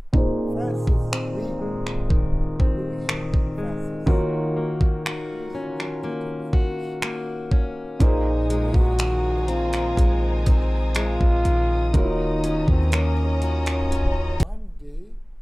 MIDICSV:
0, 0, Header, 1, 7, 480
1, 0, Start_track
1, 0, Tempo, 983607
1, 67, Time_signature, 4, 2, 24, 8
1, 7042, End_track
2, 0, Start_track
2, 0, Title_t, "String section"
2, 0, Program_c, 0, 48
2, 3904, Note_on_c, 0, 72, 67
2, 3904, Note_on_c, 0, 80, 64
2, 3904, Note_on_c, 0, 82, 64
2, 3904, Note_on_c, 0, 87, 79
2, 5806, Note_off_c, 0, 72, 0
2, 5806, Note_off_c, 0, 80, 0
2, 5806, Note_off_c, 0, 82, 0
2, 5826, Note_on_c, 0, 75, 66
2, 5827, Note_on_c, 0, 82, 68
2, 5828, Note_on_c, 0, 73, 70
2, 7042, Note_off_c, 0, 73, 0
2, 7042, Note_off_c, 0, 75, 0
2, 7042, Note_off_c, 0, 82, 0
2, 7042, Note_off_c, 0, 87, 0
2, 7042, End_track
3, 0, Start_track
3, 0, Title_t, "Felt piano"
3, 0, Program_c, 1, 0
3, 62, Note_on_c, 1, 46, 69
3, 67, Note_on_c, 1, 58, 61
3, 71, Note_on_c, 1, 63, 63
3, 76, Note_on_c, 1, 68, 61
3, 81, Note_on_c, 1, 72, 75
3, 154, Control_c, 1, 64, 127
3, 1965, Note_off_c, 1, 46, 0
3, 1967, Note_off_c, 1, 58, 0
3, 1970, Note_off_c, 1, 63, 0
3, 1972, Note_off_c, 1, 68, 0
3, 1975, Note_off_c, 1, 72, 0
3, 1982, Note_on_c, 1, 51, 73
3, 1987, Note_on_c, 1, 58, 63
3, 1991, Note_on_c, 1, 65, 60
3, 1993, Control_c, 1, 64, 0
3, 1996, Note_on_c, 1, 66, 64
3, 2001, Note_on_c, 1, 73, 77
3, 2069, Control_c, 1, 64, 127
3, 3885, Note_off_c, 1, 51, 0
3, 3888, Note_off_c, 1, 58, 0
3, 3890, Note_off_c, 1, 65, 0
3, 3892, Note_off_c, 1, 66, 0
3, 3894, Note_off_c, 1, 73, 0
3, 3901, Note_on_c, 1, 46, 60
3, 3906, Note_on_c, 1, 58, 60
3, 3910, Note_on_c, 1, 63, 56
3, 3912, Control_c, 1, 64, 0
3, 3915, Note_on_c, 1, 68, 53
3, 3920, Note_on_c, 1, 72, 70
3, 3993, Control_c, 1, 64, 127
3, 5805, Note_off_c, 1, 46, 0
3, 5807, Note_off_c, 1, 58, 0
3, 5809, Note_off_c, 1, 63, 0
3, 5811, Note_off_c, 1, 68, 0
3, 5814, Note_off_c, 1, 72, 0
3, 5823, Note_on_c, 1, 51, 61
3, 5827, Note_on_c, 1, 58, 58
3, 5832, Note_on_c, 1, 65, 60
3, 5834, Control_c, 1, 64, 0
3, 5837, Note_on_c, 1, 66, 57
3, 5842, Note_on_c, 1, 73, 70
3, 5933, Control_c, 1, 64, 127
3, 7042, Note_off_c, 1, 51, 0
3, 7042, Note_off_c, 1, 58, 0
3, 7042, Note_off_c, 1, 65, 0
3, 7042, Note_off_c, 1, 66, 0
3, 7042, Note_off_c, 1, 73, 0
3, 7042, End_track
4, 0, Start_track
4, 0, Title_t, "Trombone"
4, 0, Program_c, 2, 57
4, 3912, Note_on_c, 2, 63, 91
4, 4273, Note_on_c, 2, 66, 113
4, 4280, Note_off_c, 2, 63, 0
4, 4634, Note_on_c, 2, 65, 89
4, 4642, Note_off_c, 2, 66, 0
4, 5111, Note_off_c, 2, 65, 0
4, 5354, Note_on_c, 2, 65, 105
4, 5832, Note_on_c, 2, 63, 100
4, 5839, Note_off_c, 2, 65, 0
4, 6193, Note_on_c, 2, 60, 84
4, 6201, Note_off_c, 2, 63, 0
4, 6314, Note_on_c, 2, 61, 87
4, 6321, Note_off_c, 2, 60, 0
4, 7042, Note_off_c, 2, 61, 0
4, 7042, End_track
5, 0, Start_track
5, 0, Title_t, "Steel-string acoustic guitar"
5, 0, Program_c, 3, 25
5, 68, Note_on_c, 3, 46, 73
5, 70, Note_on_c, 3, 60, 59
5, 308, Note_on_c, 3, 51, 57
5, 541, Note_off_c, 3, 60, 0
5, 547, Note_on_c, 3, 60, 64
5, 787, Note_on_c, 3, 56, 56
5, 1024, Note_off_c, 3, 51, 0
5, 1026, Note_on_c, 3, 51, 66
5, 1261, Note_off_c, 3, 60, 0
5, 1267, Note_on_c, 3, 60, 68
5, 1504, Note_off_c, 3, 51, 0
5, 1506, Note_on_c, 3, 51, 60
5, 1740, Note_off_c, 3, 56, 0
5, 1746, Note_on_c, 3, 56, 57
5, 1984, Note_off_c, 3, 51, 0
5, 1986, Note_on_c, 3, 51, 75
5, 1987, Note_off_c, 3, 46, 0
5, 1989, Note_on_c, 3, 66, 61
5, 2035, Note_off_c, 3, 56, 0
5, 2035, Note_off_c, 3, 60, 0
5, 2227, Note_on_c, 3, 58, 59
5, 2461, Note_off_c, 3, 66, 0
5, 2467, Note_on_c, 3, 66, 65
5, 2706, Note_on_c, 3, 61, 57
5, 2944, Note_off_c, 3, 58, 0
5, 2946, Note_on_c, 3, 58, 67
5, 3181, Note_off_c, 3, 66, 0
5, 3186, Note_on_c, 3, 66, 63
5, 3425, Note_off_c, 3, 58, 0
5, 3426, Note_on_c, 3, 58, 64
5, 3660, Note_off_c, 3, 61, 0
5, 3666, Note_on_c, 3, 61, 61
5, 3906, Note_off_c, 3, 51, 0
5, 3907, Note_on_c, 3, 46, 76
5, 3954, Note_off_c, 3, 61, 0
5, 3955, Note_off_c, 3, 66, 0
5, 4145, Note_off_c, 3, 58, 0
5, 4147, Note_on_c, 3, 56, 58
5, 4386, Note_on_c, 3, 51, 57
5, 4626, Note_on_c, 3, 60, 65
5, 4861, Note_off_c, 3, 56, 0
5, 4867, Note_on_c, 3, 56, 59
5, 5101, Note_off_c, 3, 60, 0
5, 5107, Note_on_c, 3, 60, 66
5, 5342, Note_off_c, 3, 56, 0
5, 5348, Note_on_c, 3, 56, 63
5, 5585, Note_off_c, 3, 51, 0
5, 5587, Note_on_c, 3, 51, 58
5, 5826, Note_off_c, 3, 51, 0
5, 5827, Note_off_c, 3, 46, 0
5, 5828, Note_on_c, 3, 51, 75
5, 5875, Note_off_c, 3, 56, 0
5, 5875, Note_off_c, 3, 60, 0
5, 6068, Note_on_c, 3, 61, 60
5, 6308, Note_on_c, 3, 58, 58
5, 6548, Note_on_c, 3, 66, 61
5, 6781, Note_off_c, 3, 61, 0
5, 6787, Note_on_c, 3, 61, 60
5, 7025, Note_off_c, 3, 66, 0
5, 7027, Note_on_c, 3, 66, 67
5, 7042, Note_off_c, 3, 51, 0
5, 7042, Note_off_c, 3, 58, 0
5, 7042, Note_off_c, 3, 61, 0
5, 7042, Note_off_c, 3, 66, 0
5, 7042, End_track
6, 0, Start_track
6, 0, Title_t, "808-style bass"
6, 0, Program_c, 4, 38
6, 3908, Note_on_c, 4, 34, 101
6, 4253, Note_off_c, 4, 34, 0
6, 4268, Note_on_c, 4, 34, 95
6, 4848, Note_off_c, 4, 34, 0
6, 4869, Note_on_c, 4, 34, 101
6, 5098, Note_off_c, 4, 34, 0
6, 5109, Note_on_c, 4, 34, 100
6, 5454, Note_off_c, 4, 34, 0
6, 5471, Note_on_c, 4, 34, 96
6, 5584, Note_off_c, 4, 34, 0
6, 5589, Note_on_c, 4, 34, 101
6, 5818, Note_off_c, 4, 34, 0
6, 5828, Note_on_c, 4, 27, 105
6, 6173, Note_off_c, 4, 27, 0
6, 6188, Note_on_c, 4, 39, 100
6, 7008, Note_off_c, 4, 39, 0
6, 7042, End_track
7, 0, Start_track
7, 0, Title_t, "Drums"
7, 66, Note_on_c, 9, 36, 99
7, 115, Note_off_c, 9, 36, 0
7, 426, Note_on_c, 9, 36, 76
7, 475, Note_off_c, 9, 36, 0
7, 551, Note_on_c, 9, 26, 102
7, 600, Note_off_c, 9, 26, 0
7, 911, Note_on_c, 9, 26, 62
7, 960, Note_off_c, 9, 26, 0
7, 1027, Note_on_c, 9, 36, 85
7, 1076, Note_off_c, 9, 36, 0
7, 1267, Note_on_c, 9, 36, 82
7, 1316, Note_off_c, 9, 36, 0
7, 1508, Note_on_c, 9, 26, 107
7, 1557, Note_off_c, 9, 26, 0
7, 1628, Note_on_c, 9, 36, 77
7, 1677, Note_off_c, 9, 36, 0
7, 1986, Note_on_c, 9, 36, 109
7, 2035, Note_off_c, 9, 36, 0
7, 2346, Note_on_c, 9, 36, 82
7, 2395, Note_off_c, 9, 36, 0
7, 2470, Note_on_c, 9, 26, 101
7, 2518, Note_off_c, 9, 26, 0
7, 2830, Note_on_c, 9, 26, 64
7, 2879, Note_off_c, 9, 26, 0
7, 3187, Note_on_c, 9, 36, 83
7, 3236, Note_off_c, 9, 36, 0
7, 3428, Note_on_c, 9, 26, 108
7, 3477, Note_off_c, 9, 26, 0
7, 3667, Note_on_c, 9, 36, 93
7, 3716, Note_off_c, 9, 36, 0
7, 3906, Note_on_c, 9, 36, 109
7, 3906, Note_on_c, 9, 42, 65
7, 3955, Note_off_c, 9, 36, 0
7, 3955, Note_off_c, 9, 42, 0
7, 4149, Note_on_c, 9, 42, 66
7, 4198, Note_off_c, 9, 42, 0
7, 4267, Note_on_c, 9, 36, 80
7, 4315, Note_off_c, 9, 36, 0
7, 4386, Note_on_c, 9, 42, 73
7, 4391, Note_on_c, 9, 26, 108
7, 4435, Note_off_c, 9, 42, 0
7, 4440, Note_off_c, 9, 26, 0
7, 4627, Note_on_c, 9, 42, 54
7, 4676, Note_off_c, 9, 42, 0
7, 4747, Note_on_c, 9, 42, 58
7, 4751, Note_on_c, 9, 26, 68
7, 4796, Note_off_c, 9, 42, 0
7, 4800, Note_off_c, 9, 26, 0
7, 4867, Note_on_c, 9, 36, 88
7, 4872, Note_on_c, 9, 42, 68
7, 4916, Note_off_c, 9, 36, 0
7, 4921, Note_off_c, 9, 42, 0
7, 5106, Note_on_c, 9, 42, 64
7, 5108, Note_on_c, 9, 36, 86
7, 5155, Note_off_c, 9, 42, 0
7, 5157, Note_off_c, 9, 36, 0
7, 5342, Note_on_c, 9, 42, 68
7, 5348, Note_on_c, 9, 26, 104
7, 5391, Note_off_c, 9, 42, 0
7, 5397, Note_off_c, 9, 26, 0
7, 5469, Note_on_c, 9, 36, 84
7, 5518, Note_off_c, 9, 36, 0
7, 5587, Note_on_c, 9, 42, 63
7, 5636, Note_off_c, 9, 42, 0
7, 5826, Note_on_c, 9, 42, 62
7, 5827, Note_on_c, 9, 36, 101
7, 5875, Note_off_c, 9, 36, 0
7, 5875, Note_off_c, 9, 42, 0
7, 6069, Note_on_c, 9, 42, 64
7, 6118, Note_off_c, 9, 42, 0
7, 6187, Note_on_c, 9, 36, 80
7, 6236, Note_off_c, 9, 36, 0
7, 6305, Note_on_c, 9, 42, 69
7, 6311, Note_on_c, 9, 26, 106
7, 6354, Note_off_c, 9, 42, 0
7, 6359, Note_off_c, 9, 26, 0
7, 6548, Note_on_c, 9, 42, 53
7, 6597, Note_off_c, 9, 42, 0
7, 6668, Note_on_c, 9, 42, 61
7, 6672, Note_on_c, 9, 26, 67
7, 6716, Note_off_c, 9, 42, 0
7, 6721, Note_off_c, 9, 26, 0
7, 6793, Note_on_c, 9, 42, 65
7, 6842, Note_off_c, 9, 42, 0
7, 7042, End_track
0, 0, End_of_file